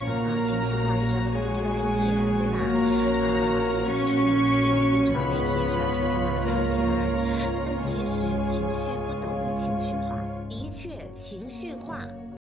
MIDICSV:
0, 0, Header, 1, 10, 480
1, 0, Start_track
1, 0, Key_signature, 6, "major"
1, 0, Tempo, 843882
1, 42, Time_signature, 6, 3, 24, 8
1, 1961, Tempo, 858369
1, 3401, Tempo, 911854
1, 5801, Tempo, 869565
1, 6787, End_track
2, 0, Start_track
2, 0, Title_t, "Violin section"
2, 0, Program_c, 0, 48
2, 44, Note_on_c, 0, 82, 93
2, 764, Note_off_c, 0, 82, 0
2, 766, Note_on_c, 0, 80, 93
2, 1468, Note_off_c, 0, 80, 0
2, 1480, Note_on_c, 0, 82, 92
2, 2196, Note_on_c, 0, 85, 95
2, 2198, Note_off_c, 0, 82, 0
2, 2911, Note_on_c, 0, 83, 86
2, 2913, Note_off_c, 0, 85, 0
2, 3618, Note_off_c, 0, 83, 0
2, 3631, Note_on_c, 0, 82, 80
2, 4338, Note_off_c, 0, 82, 0
2, 4351, Note_on_c, 0, 80, 64
2, 5539, Note_off_c, 0, 80, 0
2, 6042, Note_on_c, 0, 73, 33
2, 6746, Note_off_c, 0, 73, 0
2, 6757, Note_on_c, 0, 73, 38
2, 6787, Note_off_c, 0, 73, 0
2, 6787, End_track
3, 0, Start_track
3, 0, Title_t, "Violin section"
3, 0, Program_c, 1, 48
3, 40, Note_on_c, 1, 82, 96
3, 748, Note_off_c, 1, 82, 0
3, 762, Note_on_c, 1, 80, 85
3, 1477, Note_on_c, 1, 82, 109
3, 1480, Note_off_c, 1, 80, 0
3, 2182, Note_off_c, 1, 82, 0
3, 2199, Note_on_c, 1, 85, 99
3, 2911, Note_on_c, 1, 83, 101
3, 2914, Note_off_c, 1, 85, 0
3, 3618, Note_off_c, 1, 83, 0
3, 3632, Note_on_c, 1, 82, 75
3, 4354, Note_off_c, 1, 82, 0
3, 4360, Note_on_c, 1, 80, 75
3, 5564, Note_off_c, 1, 80, 0
3, 6045, Note_on_c, 1, 66, 38
3, 6748, Note_off_c, 1, 66, 0
3, 6760, Note_on_c, 1, 66, 34
3, 6787, Note_off_c, 1, 66, 0
3, 6787, End_track
4, 0, Start_track
4, 0, Title_t, "Clarinet"
4, 0, Program_c, 2, 71
4, 38, Note_on_c, 2, 70, 85
4, 595, Note_off_c, 2, 70, 0
4, 759, Note_on_c, 2, 68, 88
4, 1456, Note_off_c, 2, 68, 0
4, 1477, Note_on_c, 2, 70, 83
4, 2182, Note_off_c, 2, 70, 0
4, 2198, Note_on_c, 2, 73, 98
4, 2899, Note_off_c, 2, 73, 0
4, 2916, Note_on_c, 2, 71, 95
4, 3631, Note_on_c, 2, 70, 73
4, 3639, Note_off_c, 2, 71, 0
4, 4196, Note_off_c, 2, 70, 0
4, 4354, Note_on_c, 2, 68, 57
4, 5540, Note_off_c, 2, 68, 0
4, 6787, End_track
5, 0, Start_track
5, 0, Title_t, "French horn section"
5, 0, Program_c, 3, 60
5, 47, Note_on_c, 3, 73, 82
5, 48, Note_on_c, 3, 66, 87
5, 2894, Note_off_c, 3, 73, 0
5, 2895, Note_off_c, 3, 66, 0
5, 2911, Note_on_c, 3, 65, 80
5, 2913, Note_on_c, 3, 73, 77
5, 4331, Note_off_c, 3, 65, 0
5, 4332, Note_off_c, 3, 73, 0
5, 4350, Note_on_c, 3, 73, 61
5, 4352, Note_on_c, 3, 65, 63
5, 5602, Note_off_c, 3, 73, 0
5, 5603, Note_off_c, 3, 65, 0
5, 6787, End_track
6, 0, Start_track
6, 0, Title_t, "Harp"
6, 0, Program_c, 4, 46
6, 0, Note_on_c, 4, 53, 48
6, 0, Note_on_c, 4, 61, 56
6, 0, Note_on_c, 4, 65, 60
6, 0, Note_on_c, 4, 73, 53
6, 0, Note_on_c, 4, 77, 60
6, 0, Note_on_c, 4, 85, 56
6, 41, Note_on_c, 4, 46, 73
6, 61, Note_off_c, 4, 65, 0
6, 61, Note_off_c, 4, 77, 0
6, 62, Note_off_c, 4, 53, 0
6, 162, Note_on_c, 4, 58, 50
6, 280, Note_off_c, 4, 61, 0
6, 287, Note_on_c, 4, 61, 51
6, 401, Note_on_c, 4, 66, 56
6, 515, Note_off_c, 4, 73, 0
6, 522, Note_on_c, 4, 73, 57
6, 633, Note_off_c, 4, 66, 0
6, 640, Note_on_c, 4, 66, 61
6, 761, Note_on_c, 4, 78, 64
6, 875, Note_off_c, 4, 85, 0
6, 882, Note_on_c, 4, 85, 60
6, 997, Note_off_c, 4, 78, 0
6, 1004, Note_on_c, 4, 78, 57
6, 1117, Note_off_c, 4, 73, 0
6, 1124, Note_on_c, 4, 73, 64
6, 1236, Note_off_c, 4, 66, 0
6, 1243, Note_on_c, 4, 66, 61
6, 1355, Note_off_c, 4, 61, 0
6, 1361, Note_on_c, 4, 61, 60
6, 1474, Note_off_c, 4, 46, 0
6, 1480, Note_on_c, 4, 46, 80
6, 1592, Note_off_c, 4, 58, 0
6, 1599, Note_on_c, 4, 58, 52
6, 1713, Note_off_c, 4, 61, 0
6, 1832, Note_off_c, 4, 66, 0
6, 1839, Note_on_c, 4, 66, 59
6, 1954, Note_off_c, 4, 73, 0
6, 1960, Note_on_c, 4, 73, 62
6, 2072, Note_off_c, 4, 66, 0
6, 2188, Note_off_c, 4, 78, 0
6, 2195, Note_on_c, 4, 78, 65
6, 2309, Note_off_c, 4, 85, 0
6, 2315, Note_on_c, 4, 85, 66
6, 2426, Note_off_c, 4, 78, 0
6, 2432, Note_on_c, 4, 78, 59
6, 2546, Note_off_c, 4, 73, 0
6, 2553, Note_on_c, 4, 73, 61
6, 2674, Note_on_c, 4, 66, 59
6, 2792, Note_on_c, 4, 61, 61
6, 2910, Note_on_c, 4, 49, 73
6, 2931, Note_off_c, 4, 78, 0
6, 2933, Note_off_c, 4, 46, 0
6, 2933, Note_off_c, 4, 58, 0
6, 2933, Note_off_c, 4, 66, 0
6, 3032, Note_on_c, 4, 56, 48
6, 3149, Note_off_c, 4, 61, 0
6, 3156, Note_on_c, 4, 61, 49
6, 3278, Note_on_c, 4, 65, 53
6, 3395, Note_off_c, 4, 73, 0
6, 3402, Note_on_c, 4, 73, 50
6, 3510, Note_off_c, 4, 65, 0
6, 3517, Note_on_c, 4, 65, 51
6, 3634, Note_on_c, 4, 77, 52
6, 3746, Note_off_c, 4, 85, 0
6, 3753, Note_on_c, 4, 85, 50
6, 3864, Note_off_c, 4, 77, 0
6, 3870, Note_on_c, 4, 77, 52
6, 3984, Note_off_c, 4, 73, 0
6, 3990, Note_on_c, 4, 73, 48
6, 4104, Note_off_c, 4, 65, 0
6, 4110, Note_on_c, 4, 65, 46
6, 4221, Note_off_c, 4, 61, 0
6, 4227, Note_on_c, 4, 61, 49
6, 4345, Note_off_c, 4, 49, 0
6, 4352, Note_on_c, 4, 49, 56
6, 4468, Note_off_c, 4, 56, 0
6, 4474, Note_on_c, 4, 56, 40
6, 4589, Note_off_c, 4, 61, 0
6, 4711, Note_off_c, 4, 65, 0
6, 4717, Note_on_c, 4, 65, 44
6, 4833, Note_off_c, 4, 73, 0
6, 4840, Note_on_c, 4, 73, 45
6, 4952, Note_off_c, 4, 65, 0
6, 4959, Note_on_c, 4, 65, 42
6, 5073, Note_off_c, 4, 77, 0
6, 5079, Note_on_c, 4, 77, 49
6, 5191, Note_off_c, 4, 85, 0
6, 5197, Note_on_c, 4, 85, 43
6, 5310, Note_off_c, 4, 77, 0
6, 5317, Note_on_c, 4, 77, 43
6, 5433, Note_off_c, 4, 73, 0
6, 5439, Note_on_c, 4, 73, 44
6, 5552, Note_off_c, 4, 65, 0
6, 5558, Note_on_c, 4, 65, 44
6, 5682, Note_on_c, 4, 61, 43
6, 5798, Note_on_c, 4, 42, 40
6, 5817, Note_off_c, 4, 49, 0
6, 5817, Note_off_c, 4, 65, 0
6, 5817, Note_off_c, 4, 77, 0
6, 5818, Note_off_c, 4, 56, 0
6, 6033, Note_off_c, 4, 73, 0
6, 6039, Note_on_c, 4, 73, 29
6, 6277, Note_on_c, 4, 58, 30
6, 6511, Note_off_c, 4, 73, 0
6, 6518, Note_on_c, 4, 73, 36
6, 6758, Note_on_c, 4, 66, 33
6, 6787, Note_off_c, 4, 42, 0
6, 6787, Note_off_c, 4, 58, 0
6, 6787, Note_off_c, 4, 61, 0
6, 6787, Note_off_c, 4, 66, 0
6, 6787, Note_off_c, 4, 73, 0
6, 6787, Note_off_c, 4, 85, 0
6, 6787, End_track
7, 0, Start_track
7, 0, Title_t, "Viola section"
7, 0, Program_c, 5, 48
7, 39, Note_on_c, 5, 66, 70
7, 39, Note_on_c, 5, 73, 68
7, 2890, Note_off_c, 5, 66, 0
7, 2890, Note_off_c, 5, 73, 0
7, 2913, Note_on_c, 5, 73, 68
7, 2914, Note_on_c, 5, 65, 71
7, 5670, Note_off_c, 5, 65, 0
7, 5670, Note_off_c, 5, 73, 0
7, 6038, Note_on_c, 5, 58, 38
7, 6744, Note_off_c, 5, 58, 0
7, 6760, Note_on_c, 5, 58, 38
7, 6787, Note_off_c, 5, 58, 0
7, 6787, End_track
8, 0, Start_track
8, 0, Title_t, "Grand piano"
8, 0, Program_c, 6, 0
8, 0, Control_c, 6, 64, 127
8, 41, Note_on_c, 6, 46, 68
8, 51, Control_c, 6, 64, 0
8, 129, Control_c, 6, 64, 127
8, 163, Note_on_c, 6, 58, 51
8, 283, Note_on_c, 6, 61, 56
8, 355, Note_off_c, 6, 58, 0
8, 406, Note_on_c, 6, 66, 52
8, 475, Note_off_c, 6, 61, 0
8, 521, Note_on_c, 6, 73, 50
8, 596, Note_off_c, 6, 66, 0
8, 646, Note_on_c, 6, 66, 56
8, 714, Note_off_c, 6, 73, 0
8, 767, Note_on_c, 6, 73, 57
8, 838, Note_off_c, 6, 66, 0
8, 890, Note_on_c, 6, 66, 58
8, 958, Note_off_c, 6, 73, 0
8, 1003, Note_on_c, 6, 58, 52
8, 1080, Note_off_c, 6, 66, 0
8, 1125, Note_on_c, 6, 61, 55
8, 1195, Note_off_c, 6, 58, 0
8, 1248, Note_on_c, 6, 58, 56
8, 1315, Note_off_c, 6, 61, 0
8, 1360, Note_on_c, 6, 61, 54
8, 1436, Note_off_c, 6, 58, 0
8, 1457, Note_off_c, 6, 46, 0
8, 1481, Note_on_c, 6, 46, 75
8, 1492, Control_c, 6, 64, 0
8, 1551, Note_off_c, 6, 61, 0
8, 1598, Control_c, 6, 64, 127
8, 1601, Note_on_c, 6, 58, 50
8, 1719, Note_on_c, 6, 61, 60
8, 1792, Note_off_c, 6, 58, 0
8, 1839, Note_on_c, 6, 66, 50
8, 1912, Note_off_c, 6, 61, 0
8, 1957, Note_on_c, 6, 73, 52
8, 2031, Note_off_c, 6, 66, 0
8, 2067, Note_on_c, 6, 66, 57
8, 2149, Note_off_c, 6, 73, 0
8, 2193, Note_on_c, 6, 73, 53
8, 2264, Note_off_c, 6, 66, 0
8, 2312, Note_on_c, 6, 66, 54
8, 2386, Note_off_c, 6, 73, 0
8, 2429, Note_on_c, 6, 58, 53
8, 2505, Note_off_c, 6, 66, 0
8, 2549, Note_on_c, 6, 61, 53
8, 2623, Note_off_c, 6, 58, 0
8, 2673, Note_on_c, 6, 58, 56
8, 2743, Note_off_c, 6, 61, 0
8, 2786, Note_on_c, 6, 61, 57
8, 2865, Note_off_c, 6, 58, 0
8, 2892, Note_off_c, 6, 46, 0
8, 2908, Note_on_c, 6, 37, 69
8, 2910, Note_off_c, 6, 61, 0
8, 2924, Control_c, 6, 64, 0
8, 2999, Control_c, 6, 64, 127
8, 3034, Note_on_c, 6, 44, 48
8, 3158, Note_on_c, 6, 61, 54
8, 3229, Note_off_c, 6, 44, 0
8, 3279, Note_on_c, 6, 65, 46
8, 3352, Note_off_c, 6, 61, 0
8, 3398, Note_on_c, 6, 73, 48
8, 3470, Note_off_c, 6, 65, 0
8, 3514, Note_on_c, 6, 65, 44
8, 3585, Note_off_c, 6, 73, 0
8, 3626, Note_on_c, 6, 73, 47
8, 3702, Note_off_c, 6, 65, 0
8, 3745, Note_on_c, 6, 65, 44
8, 3819, Note_off_c, 6, 73, 0
8, 3865, Note_on_c, 6, 44, 43
8, 3938, Note_off_c, 6, 65, 0
8, 3983, Note_on_c, 6, 61, 45
8, 4060, Note_off_c, 6, 44, 0
8, 4102, Note_on_c, 6, 44, 46
8, 4180, Note_off_c, 6, 61, 0
8, 4226, Note_on_c, 6, 61, 42
8, 4301, Note_off_c, 6, 44, 0
8, 4330, Note_off_c, 6, 37, 0
8, 4348, Note_on_c, 6, 37, 55
8, 4364, Control_c, 6, 64, 0
8, 4424, Note_off_c, 6, 61, 0
8, 4439, Control_c, 6, 64, 127
8, 4477, Note_on_c, 6, 44, 37
8, 4593, Note_on_c, 6, 61, 41
8, 4671, Note_off_c, 6, 44, 0
8, 4714, Note_on_c, 6, 65, 38
8, 4789, Note_off_c, 6, 61, 0
8, 4837, Note_on_c, 6, 73, 38
8, 4910, Note_off_c, 6, 65, 0
8, 4962, Note_on_c, 6, 65, 38
8, 5031, Note_off_c, 6, 73, 0
8, 5087, Note_on_c, 6, 73, 38
8, 5152, Note_off_c, 6, 65, 0
8, 5201, Note_on_c, 6, 65, 39
8, 5275, Note_off_c, 6, 73, 0
8, 5321, Note_on_c, 6, 44, 38
8, 5393, Note_off_c, 6, 65, 0
8, 5440, Note_on_c, 6, 61, 36
8, 5513, Note_off_c, 6, 44, 0
8, 5560, Note_on_c, 6, 44, 38
8, 5634, Note_off_c, 6, 61, 0
8, 5681, Note_on_c, 6, 61, 37
8, 5752, Note_off_c, 6, 44, 0
8, 5775, Note_off_c, 6, 37, 0
8, 5796, Note_on_c, 6, 42, 37
8, 5799, Note_off_c, 6, 61, 0
8, 5810, Control_c, 6, 64, 0
8, 5893, Control_c, 6, 64, 127
8, 6032, Note_off_c, 6, 42, 0
8, 6041, Note_on_c, 6, 66, 31
8, 6044, Note_on_c, 6, 73, 34
8, 6260, Note_off_c, 6, 66, 0
8, 6261, Note_off_c, 6, 73, 0
8, 6277, Note_on_c, 6, 58, 27
8, 6280, Note_on_c, 6, 73, 29
8, 6282, Note_on_c, 6, 66, 28
8, 6498, Note_off_c, 6, 58, 0
8, 6499, Note_off_c, 6, 73, 0
8, 6500, Note_off_c, 6, 66, 0
8, 6516, Note_on_c, 6, 58, 28
8, 6518, Note_on_c, 6, 66, 27
8, 6520, Note_on_c, 6, 73, 30
8, 6735, Note_off_c, 6, 58, 0
8, 6735, Note_off_c, 6, 66, 0
8, 6737, Note_off_c, 6, 73, 0
8, 6759, Note_on_c, 6, 73, 31
8, 6760, Note_on_c, 6, 66, 31
8, 6787, Note_off_c, 6, 66, 0
8, 6787, Note_off_c, 6, 73, 0
8, 6787, End_track
9, 0, Start_track
9, 0, Title_t, "Cello section"
9, 0, Program_c, 7, 48
9, 41, Note_on_c, 7, 58, 97
9, 748, Note_off_c, 7, 58, 0
9, 764, Note_on_c, 7, 56, 97
9, 1479, Note_on_c, 7, 58, 99
9, 1481, Note_off_c, 7, 56, 0
9, 2184, Note_off_c, 7, 58, 0
9, 2194, Note_on_c, 7, 61, 106
9, 2912, Note_off_c, 7, 61, 0
9, 2912, Note_on_c, 7, 59, 102
9, 3618, Note_off_c, 7, 59, 0
9, 3629, Note_on_c, 7, 58, 88
9, 4337, Note_off_c, 7, 58, 0
9, 4353, Note_on_c, 7, 56, 74
9, 5540, Note_off_c, 7, 56, 0
9, 5795, Note_on_c, 7, 42, 47
9, 6426, Note_off_c, 7, 42, 0
9, 6519, Note_on_c, 7, 42, 49
9, 6787, Note_off_c, 7, 42, 0
9, 6787, End_track
10, 0, Start_track
10, 0, Title_t, "Double bass section"
10, 0, Program_c, 8, 48
10, 40, Note_on_c, 8, 34, 74
10, 2891, Note_off_c, 8, 34, 0
10, 2911, Note_on_c, 8, 37, 68
10, 5690, Note_off_c, 8, 37, 0
10, 5796, Note_on_c, 8, 30, 43
10, 6427, Note_off_c, 8, 30, 0
10, 6521, Note_on_c, 8, 30, 45
10, 6787, Note_off_c, 8, 30, 0
10, 6787, End_track
0, 0, End_of_file